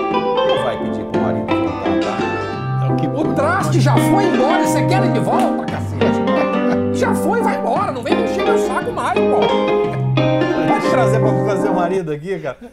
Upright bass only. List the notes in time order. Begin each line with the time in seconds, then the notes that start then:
0.11 E2
0.45 D2
1.14 A1
1.48 G1
2.19 G1
2.53 C2
3.25 G2
3.60 C2
4.65 C2
5.68 G1
6.71 G1
7.76 G#1
8.82 G#1
9.84 C2
10.88 C2
11.94 C2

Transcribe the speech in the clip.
não vai pedir para o marido voltar, tá? É o, que o traste já foi embora e você quer ele de volta, cacete. já foi, vai embora, não vem me encher meu saco mais, pô. Pode trazer para trazer o marido aqui, cara.